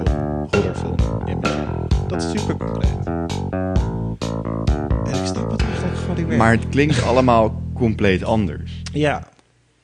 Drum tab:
RD |--------|--------|--------|x-------|
HH |x-x-x-x-|x-x-x-x-|x-x-x-x-|--------|
SD |--r---r-|--------|--------|--------|
BD |o---o---|o---o---|o---oo--|o-------|

RD |--------|
HH |--------|
SD |--------|
BD |--------|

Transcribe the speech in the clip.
op horrorfilm imagery. Dat is super concreet. En ik snap het eigenlijk gewoon niet meer. maar het klinkt allemaal compleet anders. Ja.